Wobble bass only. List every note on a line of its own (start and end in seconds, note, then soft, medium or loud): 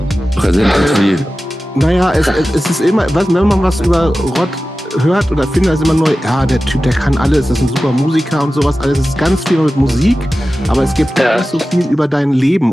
0.11 0.73 C2 loud
0.74 0.85 C2 medium
2.44 2.56 C2 medium
3.41 3.50 D2 medium
3.51 4.14 C2 loud
4.15 4.26 C2 medium
5.85 5.96 C2 medium
6.39 6.69 C2 medium
6.70 6.90 G1 loud
6.91 7.54 C2 loud
7.55 7.66 C2 medium
9.25 9.36 C2 medium
9.80 10.09 C2 medium
10.10 10.30 G1 loud
10.32 10.94 C2 loud
10.95 11.06 C2 medium